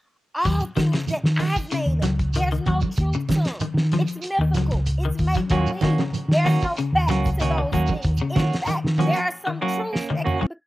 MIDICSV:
0, 0, Header, 1, 7, 480
1, 0, Start_track
1, 0, Key_signature, -6, "minor"
1, 0, Tempo, 631579
1, 344, Time_signature, 4, 2, 24, 8
1, 7956, End_track
2, 0, Start_track
2, 0, Title_t, "Clean electric guitar"
2, 0, Program_c, 0, 27
2, 4185, Note_on_c, 0, 58, 70
2, 4188, Note_on_c, 0, 61, 82
2, 4190, Note_on_c, 0, 66, 82
2, 4332, Note_off_c, 0, 58, 0
2, 4334, Note_off_c, 0, 61, 0
2, 4335, Note_off_c, 0, 66, 0
2, 4424, Note_on_c, 0, 58, 64
2, 4427, Note_on_c, 0, 61, 57
2, 4431, Note_on_c, 0, 66, 66
2, 4572, Note_off_c, 0, 58, 0
2, 4573, Note_off_c, 0, 61, 0
2, 4575, Note_off_c, 0, 66, 0
2, 4899, Note_on_c, 0, 58, 58
2, 4905, Note_on_c, 0, 61, 64
2, 4909, Note_on_c, 0, 66, 62
2, 5050, Note_off_c, 0, 58, 0
2, 5053, Note_off_c, 0, 61, 0
2, 5055, Note_off_c, 0, 66, 0
2, 5386, Note_on_c, 0, 58, 65
2, 5397, Note_on_c, 0, 61, 61
2, 5398, Note_on_c, 0, 66, 64
2, 5533, Note_off_c, 0, 58, 0
2, 5539, Note_off_c, 0, 61, 0
2, 5539, Note_off_c, 0, 66, 0
2, 5628, Note_on_c, 0, 58, 56
2, 5635, Note_on_c, 0, 66, 54
2, 5636, Note_on_c, 0, 61, 59
2, 5775, Note_off_c, 0, 58, 0
2, 5778, Note_off_c, 0, 61, 0
2, 5778, Note_off_c, 0, 66, 0
2, 5875, Note_on_c, 0, 58, 60
2, 5884, Note_on_c, 0, 61, 64
2, 5886, Note_on_c, 0, 66, 61
2, 6018, Note_off_c, 0, 58, 0
2, 6023, Note_off_c, 0, 61, 0
2, 6024, Note_off_c, 0, 66, 0
2, 6347, Note_on_c, 0, 58, 52
2, 6356, Note_on_c, 0, 61, 60
2, 6361, Note_on_c, 0, 66, 62
2, 6494, Note_off_c, 0, 58, 0
2, 6499, Note_off_c, 0, 61, 0
2, 6501, Note_off_c, 0, 66, 0
2, 6824, Note_on_c, 0, 58, 59
2, 6829, Note_on_c, 0, 61, 60
2, 6834, Note_on_c, 0, 66, 70
2, 6973, Note_off_c, 0, 58, 0
2, 6975, Note_off_c, 0, 61, 0
2, 6978, Note_off_c, 0, 66, 0
2, 7307, Note_on_c, 0, 58, 64
2, 7310, Note_on_c, 0, 61, 64
2, 7313, Note_on_c, 0, 66, 68
2, 7454, Note_off_c, 0, 58, 0
2, 7455, Note_off_c, 0, 61, 0
2, 7457, Note_off_c, 0, 66, 0
2, 7547, Note_on_c, 0, 58, 59
2, 7552, Note_on_c, 0, 61, 51
2, 7694, Note_off_c, 0, 58, 0
2, 7697, Note_off_c, 0, 61, 0
2, 7788, Note_on_c, 0, 58, 61
2, 7795, Note_on_c, 0, 66, 75
2, 7796, Note_on_c, 0, 61, 61
2, 7934, Note_off_c, 0, 58, 0
2, 7938, Note_off_c, 0, 61, 0
2, 7938, Note_off_c, 0, 66, 0
2, 7956, End_track
3, 0, Start_track
3, 0, Title_t, "Clean electric guitar"
3, 0, Program_c, 1, 27
3, 345, Note_on_c, 1, 54, 74
3, 529, Note_off_c, 1, 54, 0
3, 583, Note_on_c, 1, 51, 63
3, 678, Note_off_c, 1, 51, 0
3, 710, Note_on_c, 1, 49, 62
3, 893, Note_off_c, 1, 49, 0
3, 1060, Note_on_c, 1, 51, 66
3, 1245, Note_off_c, 1, 51, 0
3, 1308, Note_on_c, 1, 49, 76
3, 1490, Note_off_c, 1, 49, 0
3, 1547, Note_on_c, 1, 54, 61
3, 1729, Note_off_c, 1, 54, 0
3, 1795, Note_on_c, 1, 51, 62
3, 1885, Note_off_c, 1, 51, 0
3, 1917, Note_on_c, 1, 51, 62
3, 2003, Note_off_c, 1, 51, 0
3, 2035, Note_on_c, 1, 54, 71
3, 2215, Note_off_c, 1, 54, 0
3, 2393, Note_on_c, 1, 49, 60
3, 2575, Note_off_c, 1, 49, 0
3, 2749, Note_on_c, 1, 51, 55
3, 2931, Note_off_c, 1, 51, 0
3, 2989, Note_on_c, 1, 53, 73
3, 3171, Note_off_c, 1, 53, 0
3, 3354, Note_on_c, 1, 51, 58
3, 3441, Note_off_c, 1, 51, 0
3, 3474, Note_on_c, 1, 54, 63
3, 3654, Note_off_c, 1, 54, 0
3, 3837, Note_on_c, 1, 51, 65
3, 4018, Note_off_c, 1, 51, 0
3, 4080, Note_on_c, 1, 54, 61
3, 4165, Note_off_c, 1, 54, 0
3, 4194, Note_on_c, 1, 54, 75
3, 4375, Note_off_c, 1, 54, 0
3, 4434, Note_on_c, 1, 51, 63
3, 4526, Note_off_c, 1, 51, 0
3, 4562, Note_on_c, 1, 49, 59
3, 4741, Note_off_c, 1, 49, 0
3, 4914, Note_on_c, 1, 51, 75
3, 5095, Note_off_c, 1, 51, 0
3, 5155, Note_on_c, 1, 49, 80
3, 5336, Note_off_c, 1, 49, 0
3, 5396, Note_on_c, 1, 54, 73
3, 5577, Note_off_c, 1, 54, 0
3, 5635, Note_on_c, 1, 51, 71
3, 5727, Note_off_c, 1, 51, 0
3, 5764, Note_on_c, 1, 51, 69
3, 5848, Note_off_c, 1, 51, 0
3, 5876, Note_on_c, 1, 54, 70
3, 6056, Note_off_c, 1, 54, 0
3, 6243, Note_on_c, 1, 49, 71
3, 6422, Note_off_c, 1, 49, 0
3, 6591, Note_on_c, 1, 51, 64
3, 6773, Note_off_c, 1, 51, 0
3, 6833, Note_on_c, 1, 53, 76
3, 7015, Note_off_c, 1, 53, 0
3, 7197, Note_on_c, 1, 51, 62
3, 7284, Note_off_c, 1, 51, 0
3, 7314, Note_on_c, 1, 54, 70
3, 7495, Note_off_c, 1, 54, 0
3, 7679, Note_on_c, 1, 51, 73
3, 7859, Note_off_c, 1, 51, 0
3, 7914, Note_on_c, 1, 54, 70
3, 7956, Note_off_c, 1, 54, 0
3, 7956, End_track
4, 0, Start_track
4, 0, Title_t, "Fingered electric bass"
4, 0, Program_c, 2, 33
4, 343, Note_on_c, 2, 39, 78
4, 450, Note_off_c, 2, 39, 0
4, 587, Note_on_c, 2, 51, 80
4, 692, Note_off_c, 2, 51, 0
4, 939, Note_on_c, 2, 51, 83
4, 1149, Note_off_c, 2, 51, 0
4, 1412, Note_on_c, 2, 39, 66
4, 1519, Note_off_c, 2, 39, 0
4, 1541, Note_on_c, 2, 37, 74
4, 1956, Note_off_c, 2, 37, 0
4, 2023, Note_on_c, 2, 39, 66
4, 2130, Note_off_c, 2, 39, 0
4, 2265, Note_on_c, 2, 39, 82
4, 2371, Note_off_c, 2, 39, 0
4, 2504, Note_on_c, 2, 51, 80
4, 2611, Note_off_c, 2, 51, 0
4, 2843, Note_on_c, 2, 51, 78
4, 3061, Note_off_c, 2, 51, 0
4, 3334, Note_on_c, 2, 39, 77
4, 3441, Note_off_c, 2, 39, 0
4, 3452, Note_on_c, 2, 37, 81
4, 3871, Note_off_c, 2, 37, 0
4, 3944, Note_on_c, 2, 39, 69
4, 4051, Note_off_c, 2, 39, 0
4, 4179, Note_on_c, 2, 39, 99
4, 4288, Note_off_c, 2, 39, 0
4, 4424, Note_on_c, 2, 51, 72
4, 4531, Note_off_c, 2, 51, 0
4, 4776, Note_on_c, 2, 51, 85
4, 4989, Note_off_c, 2, 51, 0
4, 5264, Note_on_c, 2, 39, 76
4, 5367, Note_off_c, 2, 39, 0
4, 5378, Note_on_c, 2, 37, 77
4, 5796, Note_off_c, 2, 37, 0
4, 5874, Note_on_c, 2, 39, 71
4, 5978, Note_off_c, 2, 39, 0
4, 6117, Note_on_c, 2, 39, 104
4, 6220, Note_off_c, 2, 39, 0
4, 6353, Note_on_c, 2, 51, 85
4, 6457, Note_off_c, 2, 51, 0
4, 6721, Note_on_c, 2, 51, 89
4, 6924, Note_off_c, 2, 51, 0
4, 7956, End_track
5, 0, Start_track
5, 0, Title_t, "Muted fingered electric bass strokes"
5, 810, Note_on_c, 9, 29, 30
5, 886, Note_off_c, 9, 29, 0
5, 2733, Note_on_c, 9, 29, 33
5, 2809, Note_off_c, 9, 29, 0
5, 4645, Note_on_c, 9, 29, 32
5, 4721, Note_off_c, 9, 29, 0
5, 6592, Note_on_c, 9, 29, 36
5, 6668, Note_off_c, 9, 29, 0
5, 7956, End_track
6, 0, Start_track
6, 0, Title_t, "Shekere"
6, 346, Note_on_c, 9, 82, 54
6, 422, Note_off_c, 9, 82, 0
6, 456, Note_on_c, 9, 82, 67
6, 532, Note_off_c, 9, 82, 0
6, 698, Note_on_c, 9, 82, 21
6, 774, Note_off_c, 9, 82, 0
6, 818, Note_on_c, 9, 82, 64
6, 894, Note_off_c, 9, 82, 0
6, 1061, Note_on_c, 9, 82, 25
6, 1137, Note_off_c, 9, 82, 0
6, 1183, Note_on_c, 9, 82, 54
6, 1259, Note_off_c, 9, 82, 0
6, 1303, Note_on_c, 9, 82, 68
6, 1379, Note_off_c, 9, 82, 0
6, 1541, Note_on_c, 9, 82, 68
6, 1617, Note_off_c, 9, 82, 0
6, 1671, Note_on_c, 9, 82, 26
6, 1747, Note_off_c, 9, 82, 0
6, 1774, Note_on_c, 9, 82, 74
6, 1850, Note_off_c, 9, 82, 0
6, 2019, Note_on_c, 9, 82, 23
6, 2095, Note_off_c, 9, 82, 0
6, 2134, Note_on_c, 9, 82, 54
6, 2210, Note_off_c, 9, 82, 0
6, 2252, Note_on_c, 9, 82, 53
6, 2328, Note_off_c, 9, 82, 0
6, 2380, Note_on_c, 9, 82, 76
6, 2456, Note_off_c, 9, 82, 0
6, 2619, Note_on_c, 9, 82, 23
6, 2695, Note_off_c, 9, 82, 0
6, 2735, Note_on_c, 9, 82, 73
6, 2811, Note_off_c, 9, 82, 0
6, 2975, Note_on_c, 9, 82, 26
6, 3051, Note_off_c, 9, 82, 0
6, 3095, Note_on_c, 9, 82, 56
6, 3171, Note_off_c, 9, 82, 0
6, 3207, Note_on_c, 9, 82, 66
6, 3283, Note_off_c, 9, 82, 0
6, 3450, Note_on_c, 9, 82, 75
6, 3526, Note_off_c, 9, 82, 0
6, 3584, Note_on_c, 9, 82, 24
6, 3660, Note_off_c, 9, 82, 0
6, 3693, Note_on_c, 9, 82, 68
6, 3769, Note_off_c, 9, 82, 0
6, 3936, Note_on_c, 9, 82, 25
6, 4012, Note_off_c, 9, 82, 0
6, 4056, Note_on_c, 9, 82, 63
6, 4132, Note_off_c, 9, 82, 0
6, 4180, Note_on_c, 9, 82, 59
6, 4256, Note_off_c, 9, 82, 0
6, 4305, Note_on_c, 9, 82, 71
6, 4381, Note_off_c, 9, 82, 0
6, 4543, Note_on_c, 9, 82, 23
6, 4619, Note_off_c, 9, 82, 0
6, 4663, Note_on_c, 9, 82, 76
6, 4739, Note_off_c, 9, 82, 0
6, 4914, Note_on_c, 9, 82, 27
6, 4990, Note_off_c, 9, 82, 0
6, 5029, Note_on_c, 9, 82, 52
6, 5105, Note_off_c, 9, 82, 0
6, 5143, Note_on_c, 9, 82, 62
6, 5219, Note_off_c, 9, 82, 0
6, 5380, Note_on_c, 9, 82, 76
6, 5456, Note_off_c, 9, 82, 0
6, 5513, Note_on_c, 9, 82, 26
6, 5589, Note_off_c, 9, 82, 0
6, 5622, Note_on_c, 9, 82, 69
6, 5698, Note_off_c, 9, 82, 0
6, 5873, Note_on_c, 9, 82, 23
6, 5949, Note_off_c, 9, 82, 0
6, 5980, Note_on_c, 9, 82, 56
6, 6056, Note_off_c, 9, 82, 0
6, 6098, Note_on_c, 9, 82, 56
6, 6174, Note_off_c, 9, 82, 0
6, 6212, Note_on_c, 9, 82, 76
6, 6288, Note_off_c, 9, 82, 0
6, 6459, Note_on_c, 9, 82, 23
6, 6535, Note_off_c, 9, 82, 0
6, 6580, Note_on_c, 9, 82, 72
6, 6656, Note_off_c, 9, 82, 0
6, 6818, Note_on_c, 9, 82, 27
6, 6894, Note_off_c, 9, 82, 0
6, 6937, Note_on_c, 9, 82, 57
6, 7013, Note_off_c, 9, 82, 0
6, 7956, End_track
7, 0, Start_track
7, 0, Title_t, "Drums"
7, 342, Note_on_c, 9, 42, 58
7, 344, Note_on_c, 9, 36, 77
7, 418, Note_off_c, 9, 42, 0
7, 420, Note_off_c, 9, 36, 0
7, 582, Note_on_c, 9, 63, 81
7, 586, Note_on_c, 9, 36, 46
7, 586, Note_on_c, 9, 42, 43
7, 594, Note_on_c, 9, 38, 58
7, 658, Note_off_c, 9, 63, 0
7, 662, Note_off_c, 9, 36, 0
7, 662, Note_off_c, 9, 42, 0
7, 670, Note_off_c, 9, 38, 0
7, 707, Note_on_c, 9, 42, 47
7, 715, Note_on_c, 9, 38, 65
7, 783, Note_off_c, 9, 42, 0
7, 791, Note_off_c, 9, 38, 0
7, 816, Note_on_c, 9, 63, 60
7, 824, Note_on_c, 9, 42, 56
7, 892, Note_off_c, 9, 63, 0
7, 900, Note_off_c, 9, 42, 0
7, 954, Note_on_c, 9, 38, 60
7, 1030, Note_off_c, 9, 38, 0
7, 1061, Note_on_c, 9, 46, 56
7, 1064, Note_on_c, 9, 63, 64
7, 1137, Note_off_c, 9, 46, 0
7, 1140, Note_off_c, 9, 63, 0
7, 1188, Note_on_c, 9, 36, 53
7, 1264, Note_off_c, 9, 36, 0
7, 1302, Note_on_c, 9, 42, 66
7, 1378, Note_off_c, 9, 42, 0
7, 1538, Note_on_c, 9, 63, 74
7, 1542, Note_on_c, 9, 42, 49
7, 1550, Note_on_c, 9, 38, 24
7, 1614, Note_off_c, 9, 63, 0
7, 1618, Note_off_c, 9, 42, 0
7, 1626, Note_off_c, 9, 38, 0
7, 1668, Note_on_c, 9, 42, 39
7, 1669, Note_on_c, 9, 36, 56
7, 1744, Note_off_c, 9, 42, 0
7, 1745, Note_off_c, 9, 36, 0
7, 1790, Note_on_c, 9, 42, 69
7, 1866, Note_off_c, 9, 42, 0
7, 2020, Note_on_c, 9, 63, 59
7, 2025, Note_on_c, 9, 36, 51
7, 2025, Note_on_c, 9, 42, 45
7, 2096, Note_off_c, 9, 63, 0
7, 2101, Note_off_c, 9, 36, 0
7, 2101, Note_off_c, 9, 42, 0
7, 2138, Note_on_c, 9, 63, 72
7, 2148, Note_on_c, 9, 36, 54
7, 2214, Note_off_c, 9, 63, 0
7, 2224, Note_off_c, 9, 36, 0
7, 2262, Note_on_c, 9, 42, 59
7, 2264, Note_on_c, 9, 36, 81
7, 2338, Note_off_c, 9, 42, 0
7, 2340, Note_off_c, 9, 36, 0
7, 2498, Note_on_c, 9, 63, 85
7, 2503, Note_on_c, 9, 42, 43
7, 2504, Note_on_c, 9, 36, 53
7, 2510, Note_on_c, 9, 38, 55
7, 2574, Note_off_c, 9, 63, 0
7, 2579, Note_off_c, 9, 42, 0
7, 2580, Note_off_c, 9, 36, 0
7, 2586, Note_off_c, 9, 38, 0
7, 2622, Note_on_c, 9, 42, 46
7, 2630, Note_on_c, 9, 38, 61
7, 2698, Note_off_c, 9, 42, 0
7, 2706, Note_off_c, 9, 38, 0
7, 2741, Note_on_c, 9, 42, 57
7, 2742, Note_on_c, 9, 63, 53
7, 2817, Note_off_c, 9, 42, 0
7, 2818, Note_off_c, 9, 63, 0
7, 2869, Note_on_c, 9, 38, 62
7, 2945, Note_off_c, 9, 38, 0
7, 2977, Note_on_c, 9, 42, 45
7, 2984, Note_on_c, 9, 38, 28
7, 2984, Note_on_c, 9, 63, 68
7, 3053, Note_off_c, 9, 42, 0
7, 3060, Note_off_c, 9, 38, 0
7, 3060, Note_off_c, 9, 63, 0
7, 3103, Note_on_c, 9, 42, 46
7, 3179, Note_off_c, 9, 42, 0
7, 3222, Note_on_c, 9, 42, 59
7, 3298, Note_off_c, 9, 42, 0
7, 3456, Note_on_c, 9, 63, 81
7, 3460, Note_on_c, 9, 42, 46
7, 3467, Note_on_c, 9, 38, 25
7, 3532, Note_off_c, 9, 63, 0
7, 3536, Note_off_c, 9, 42, 0
7, 3543, Note_off_c, 9, 38, 0
7, 3579, Note_on_c, 9, 42, 38
7, 3586, Note_on_c, 9, 36, 52
7, 3587, Note_on_c, 9, 38, 19
7, 3655, Note_off_c, 9, 42, 0
7, 3662, Note_off_c, 9, 36, 0
7, 3663, Note_off_c, 9, 38, 0
7, 3697, Note_on_c, 9, 42, 62
7, 3773, Note_off_c, 9, 42, 0
7, 3943, Note_on_c, 9, 46, 53
7, 3945, Note_on_c, 9, 36, 55
7, 4019, Note_off_c, 9, 46, 0
7, 4021, Note_off_c, 9, 36, 0
7, 4067, Note_on_c, 9, 63, 72
7, 4069, Note_on_c, 9, 36, 59
7, 4070, Note_on_c, 9, 42, 40
7, 4143, Note_off_c, 9, 63, 0
7, 4145, Note_off_c, 9, 36, 0
7, 4146, Note_off_c, 9, 42, 0
7, 4176, Note_on_c, 9, 42, 60
7, 4184, Note_on_c, 9, 36, 71
7, 4252, Note_off_c, 9, 42, 0
7, 4260, Note_off_c, 9, 36, 0
7, 4414, Note_on_c, 9, 63, 86
7, 4421, Note_on_c, 9, 42, 42
7, 4426, Note_on_c, 9, 36, 51
7, 4428, Note_on_c, 9, 38, 56
7, 4490, Note_off_c, 9, 63, 0
7, 4497, Note_off_c, 9, 42, 0
7, 4502, Note_off_c, 9, 36, 0
7, 4504, Note_off_c, 9, 38, 0
7, 4545, Note_on_c, 9, 42, 47
7, 4545, Note_on_c, 9, 63, 62
7, 4553, Note_on_c, 9, 38, 72
7, 4621, Note_off_c, 9, 42, 0
7, 4621, Note_off_c, 9, 63, 0
7, 4629, Note_off_c, 9, 38, 0
7, 4659, Note_on_c, 9, 63, 58
7, 4667, Note_on_c, 9, 42, 55
7, 4735, Note_off_c, 9, 63, 0
7, 4743, Note_off_c, 9, 42, 0
7, 4799, Note_on_c, 9, 38, 61
7, 4875, Note_off_c, 9, 38, 0
7, 4906, Note_on_c, 9, 63, 70
7, 4908, Note_on_c, 9, 46, 54
7, 4982, Note_off_c, 9, 63, 0
7, 4984, Note_off_c, 9, 46, 0
7, 5036, Note_on_c, 9, 36, 56
7, 5112, Note_off_c, 9, 36, 0
7, 5158, Note_on_c, 9, 42, 69
7, 5234, Note_off_c, 9, 42, 0
7, 5388, Note_on_c, 9, 63, 80
7, 5406, Note_on_c, 9, 42, 49
7, 5414, Note_on_c, 9, 38, 24
7, 5464, Note_off_c, 9, 63, 0
7, 5482, Note_off_c, 9, 42, 0
7, 5490, Note_off_c, 9, 38, 0
7, 5518, Note_on_c, 9, 36, 64
7, 5521, Note_on_c, 9, 42, 44
7, 5594, Note_off_c, 9, 36, 0
7, 5597, Note_off_c, 9, 42, 0
7, 5639, Note_on_c, 9, 42, 70
7, 5715, Note_off_c, 9, 42, 0
7, 5868, Note_on_c, 9, 63, 64
7, 5875, Note_on_c, 9, 36, 54
7, 5878, Note_on_c, 9, 42, 46
7, 5944, Note_off_c, 9, 63, 0
7, 5951, Note_off_c, 9, 36, 0
7, 5954, Note_off_c, 9, 42, 0
7, 5998, Note_on_c, 9, 63, 75
7, 5999, Note_on_c, 9, 36, 58
7, 6074, Note_off_c, 9, 63, 0
7, 6075, Note_off_c, 9, 36, 0
7, 6116, Note_on_c, 9, 36, 75
7, 6118, Note_on_c, 9, 42, 55
7, 6192, Note_off_c, 9, 36, 0
7, 6194, Note_off_c, 9, 42, 0
7, 6353, Note_on_c, 9, 63, 90
7, 6356, Note_on_c, 9, 36, 53
7, 6360, Note_on_c, 9, 42, 40
7, 6368, Note_on_c, 9, 38, 57
7, 6429, Note_off_c, 9, 63, 0
7, 6432, Note_off_c, 9, 36, 0
7, 6436, Note_off_c, 9, 42, 0
7, 6444, Note_off_c, 9, 38, 0
7, 6485, Note_on_c, 9, 42, 50
7, 6493, Note_on_c, 9, 38, 70
7, 6561, Note_off_c, 9, 42, 0
7, 6569, Note_off_c, 9, 38, 0
7, 6598, Note_on_c, 9, 63, 61
7, 6605, Note_on_c, 9, 42, 58
7, 6674, Note_off_c, 9, 63, 0
7, 6681, Note_off_c, 9, 42, 0
7, 6737, Note_on_c, 9, 38, 60
7, 6813, Note_off_c, 9, 38, 0
7, 6825, Note_on_c, 9, 63, 72
7, 6842, Note_on_c, 9, 42, 50
7, 6901, Note_off_c, 9, 63, 0
7, 6918, Note_off_c, 9, 42, 0
7, 6963, Note_on_c, 9, 42, 48
7, 7039, Note_off_c, 9, 42, 0
7, 7566, Note_on_c, 9, 38, 52
7, 7642, Note_off_c, 9, 38, 0
7, 7680, Note_on_c, 9, 48, 46
7, 7756, Note_off_c, 9, 48, 0
7, 7803, Note_on_c, 9, 45, 57
7, 7879, Note_off_c, 9, 45, 0
7, 7926, Note_on_c, 9, 43, 57
7, 7956, Note_off_c, 9, 43, 0
7, 7956, End_track
0, 0, End_of_file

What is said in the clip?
All things that I've made up. There's no truth to them. It's mythical. It's make believe. There's no facts to those things. In fact, there are some truths that can